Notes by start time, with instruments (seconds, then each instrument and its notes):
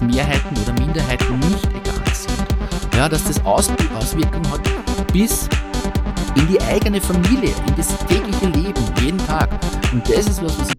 Already playing: synth drone G3 G4, ambient pad D4 G4 G5 D6
0.02 acid bass G3
0.13 analog synth bass C2, open hi-hat
0.23 analog synth bass C2, acid bass G3, closed hi-hat
0.34 acid bass G3, kick, clap, closed hi-hat
0.45 acid bass G3
0.56 analog synth bass G1, open hi-hat
0.66 analog synth bass G1, closed hi-hat
0.77 acid bass G3, kick, closed hi-hat
0.88 analog synth bass G1, acid bass G3
0.99 analog synth bass G1, acid bass G3, open hi-hat
1.10 analog synth bass G1, closed hi-hat
1.20 acid bass G4, kick, clap, closed hi-hat
1.31 acid bass G3, ambient pad C6
1.42 analog synth bass B1, acid bass B3, open hi-hat
1.53 analog synth bass B1, acid bass G3, closed hi-hat
1.64 acid bass G3, kick, closed hi-hat
1.74 acid bass G3
1.85 analog synth bass G1, acid bass G4, open hi-hat
1.96 analog synth bass G1, closed hi-hat
2.07 kick, clap, closed hi-hat
2.28 analog synth bass G1, acid bass B3, open hi-hat
2.39 analog synth bass G1, acid bass G3, closed hi-hat
2.50 acid bass G3, kick, closed hi-hat
2.61 analog synth bass G1, acid bass G#3
2.71 analog synth bass G1, acid bass F3, open hi-hat
2.82 analog synth bass G1, closed hi-hat
2.93 kick, clap, closed hi-hat
3.15 analog synth bass G1, open hi-hat
3.25 analog synth bass G1, acid bass G#3, closed hi-hat
3.36 acid bass G#3, kick, closed hi-hat
3.47 acid bass G3
3.58 analog synth bass C2, acid bass B3, open hi-hat
3.69 analog synth bass C2, acid bass B3, closed hi-hat
3.79 acid bass G#3, kick, clap, closed hi-hat
3.90 acid bass B3
4.01 analog synth bass G1, open hi-hat
4.12 analog synth bass G1, closed hi-hat
4.23 acid bass G3, synth drone D4, kick, closed hi-hat
4.33 analog synth bass G1, acid bass G3
4.44 analog synth bass G1, acid bass G3, open hi-hat
4.55 analog synth bass G1, closed hi-hat
4.66 acid bass G4, kick, clap, closed hi-hat
4.76 acid bass G3, ambient pad D6
4.87 analog synth bass B1, acid bass B3, open hi-hat
4.98 analog synth bass B1, acid bass G3, closed hi-hat
5.09 acid bass G3, kick, closed hi-hat
5.20 acid bass G3
5.30 analog synth bass G1, acid bass G4, open hi-hat
5.41 analog synth bass G1, closed hi-hat
5.52 kick, clap, closed hi-hat
5.74 analog synth bass G1, acid bass B3, open hi-hat
5.84 analog synth bass G1, acid bass G3, closed hi-hat
5.95 acid bass G3, kick, closed hi-hat
6.06 analog synth bass G1, acid bass G#3
6.17 analog synth bass G1, acid bass F3, open hi-hat
6.28 analog synth bass G1, closed hi-hat
6.38 kick, clap, closed hi-hat
6.60 analog synth bass G1, open hi-hat
6.71 analog synth bass G1, acid bass G#3, closed hi-hat
6.82 acid bass G#3, kick, closed hi-hat
6.92 acid bass G3
7.03 analog synth bass C2, open hi-hat
7.14 analog synth bass C2, acid bass G3, closed hi-hat
7.25 acid bass G3, kick, clap, closed hi-hat
7.36 acid bass G3
7.46 analog synth bass G1, open hi-hat
7.57 analog synth bass G1, closed hi-hat
7.68 acid bass G3, kick, closed hi-hat
7.79 analog synth bass G1, acid bass G3
7.89 analog synth bass G1, acid bass G3, open hi-hat
8.00 analog synth bass G1, closed hi-hat
8.11 acid bass G4, kick, clap, closed hi-hat
8.22 acid bass G3, ambient pad F6
8.33 analog synth bass B1, acid bass B3, open hi-hat
8.43 analog synth bass B1, acid bass G3, closed hi-hat
8.54 acid bass G3, kick, closed hi-hat
8.65 acid bass G3
8.76 analog synth bass G1, acid bass G4, open hi-hat
8.87 analog synth bass G1, closed hi-hat
8.97 kick, clap, closed hi-hat
9.19 analog synth bass G1, acid bass B3, open hi-hat
9.30 analog synth bass G1, acid bass G3, closed hi-hat
9.41 acid bass G3, kick, closed hi-hat
9.51 analog synth bass G1, acid bass G#3
9.62 analog synth bass G1, acid bass F3, open hi-hat
9.73 analog synth bass G1, closed hi-hat
9.84 kick, clap, closed hi-hat
10.05 analog synth bass G1, open hi-hat
10.16 analog synth bass G1, acid bass G#3, closed hi-hat
10.27 acid bass G#3, kick, closed hi-hat, reverse cymbal
10.38 acid bass G3
10.48 analog synth bass C2, open hi-hat
10.59 analog synth bass C2, acid bass D4, closed hi-hat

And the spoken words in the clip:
Mehrheiten oder Minderheiten nicht egal sind, ja, dass das Aus Auswirkungen hat bis in die eigene Familie, in das tägliche Leben, jeden Tag. Und das ist was, was ich